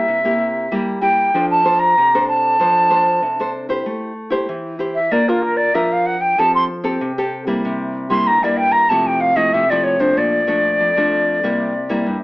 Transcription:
0.00 0.18 A#3 medium
0.00 0.19 E4 medium
0.00 0.19 G4 medium
0.00 0.74 E5 medium
0.08 0.68 C3 medium
0.25 0.66 A#3 medium
0.25 0.67 E4 medium
0.25 0.67 G4 medium
0.71 1.31 G3 medium
0.71 0.98 A#3 medium
0.71 0.98 E4 medium
0.71 0.98 G4 medium
1.01 1.31 A#3 medium
1.01 1.31 E4 medium
1.01 1.31 G4 medium
1.01 1.45 G5 medium
1.34 1.94 F3 medium
1.34 1.61 D4 medium
1.34 1.61 A4 medium
1.34 1.61 C5 medium
1.50 1.80 A5 medium
1.65 1.95 D4 medium
1.65 1.95 A4 medium
1.65 1.95 C5 medium
1.79 2.27 A#5 medium
1.98 2.57 C3 medium
2.15 2.56 D4 medium
2.15 2.56 A4 medium
2.15 2.56 C5 medium
2.28 3.50 A5 medium
2.60 3.20 F3 medium
2.60 2.86 D4 medium
2.60 2.86 A4 medium
2.60 2.87 C5 medium
2.90 3.33 D4 medium
2.90 3.33 A4 medium
2.90 3.33 C5 medium
3.22 3.82 C3 medium
3.40 3.66 D4 medium
3.40 3.66 A4 medium
3.40 3.66 C5 medium
3.69 4.12 E4 medium
3.69 4.12 G4 medium
3.69 4.12 C5 medium
3.86 4.46 A3 medium
4.30 4.74 E4 medium
4.30 4.74 G4 medium
4.30 4.75 C5 medium
4.49 5.09 E3 medium
4.79 4.98 E4 medium
4.79 4.99 G4 medium
4.79 4.99 C5 medium
4.94 5.13 E5 medium
5.11 5.72 A#3 medium
5.11 5.21 D4 medium
5.11 5.21 F4 medium
5.11 5.22 A#4 medium
5.11 5.30 D5 medium
5.28 5.70 D4 medium
5.28 5.44 F4 medium
5.28 5.70 F4 medium
5.28 5.71 A#4 medium
5.42 5.58 A#4 medium
5.56 5.76 D5 medium
5.74 6.35 F3 medium
5.74 6.15 D4 medium
5.74 6.16 F4 medium
5.74 6.16 A#4 medium
5.74 5.93 E5 medium
5.92 6.07 F5 medium
6.06 6.22 F#5 medium
6.20 6.40 G5 medium
6.38 6.98 F3 medium
6.38 6.68 C4 medium
6.38 6.68 G4 medium
6.38 6.68 A4 medium
6.38 6.54 A5 medium
6.54 6.64 C6 medium
6.84 7.11 C4 medium
6.84 7.11 G4 medium
6.84 7.11 A4 medium
7.01 7.61 C3 medium
7.18 7.44 C4 medium
7.18 7.44 G4 medium
7.18 7.44 A4 medium
7.47 8.06 G3 medium
7.47 8.06 A#3 medium
7.47 8.06 E4 medium
7.65 8.24 C3 medium
8.10 8.37 G3 medium
8.10 8.37 A#3 medium
8.10 8.38 E4 medium
8.10 8.28 C6 medium
8.27 8.87 G2 medium
8.27 8.44 A#5 medium
8.43 8.86 G3 medium
8.43 8.86 A#3 medium
8.43 8.86 E4 medium
8.43 8.58 D5 medium
8.57 8.73 G5 loud
8.71 8.90 A#5 medium
8.89 9.50 C3 medium
8.89 9.33 F3 medium
8.89 9.33 A3 medium
8.89 9.33 E4 medium
8.89 9.08 A5 medium
9.06 9.22 G5 medium
9.20 9.37 F5 medium
9.36 9.63 F3 medium
9.36 9.64 A3 medium
9.36 9.64 E4 medium
9.36 9.54 D#5 medium
9.53 10.14 C3 medium
9.53 9.71 E5 loud
9.70 9.97 F3 medium
9.70 9.97 A3 medium
9.70 9.97 E4 medium
9.70 9.85 D5 medium
9.83 10.01 C#5 medium
9.99 10.42 F3 medium
9.99 10.43 A3 medium
9.99 10.43 D4 medium
9.99 10.19 C5 medium
10.17 10.77 A#2 medium
10.17 12.06 D5 medium
10.47 10.90 F3 medium
10.47 10.90 A3 medium
10.47 10.90 D4 medium
10.81 11.40 F2 medium
10.97 11.39 F3 medium
10.97 11.39 A3 medium
10.97 11.39 D4 medium
11.43 12.03 C3 medium
11.43 11.73 G3 medium
11.43 11.73 A#3 medium
11.43 11.73 E4 medium
11.89 12.16 G3 medium
11.89 12.17 A#3 medium
11.89 12.17 E4 medium
12.07 12.23 G2 medium

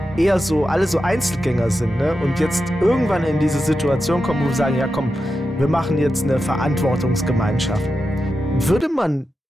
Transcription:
0.00 8.80 C2 medium
0.00 8.80 G2 medium
0.00 0.18 D#3 medium
0.00 8.80 C4 medium
0.00 8.80 A#4 medium
0.00 8.80 D#5 medium
0.16 0.25 A#3 medium
0.23 0.79 G3 medium
0.77 1.84 F3 medium
1.84 2.93 F3 loud
2.92 4.01 D#3 medium
3.99 4.99 A#3 loud
4.99 5.08 A#3 medium
5.06 6.16 G3 medium
6.15 7.23 F3 loud
7.22 8.30 D#3 medium
8.29 8.80 G3 medium

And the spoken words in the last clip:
eher so alle so Einzelgänger sind, ne, und jetzt irgendwann in diese Situation kommen, wo wir sagen, ja, komm, wir machen jetzt eine Verantwortungsgemeinschaft, würde man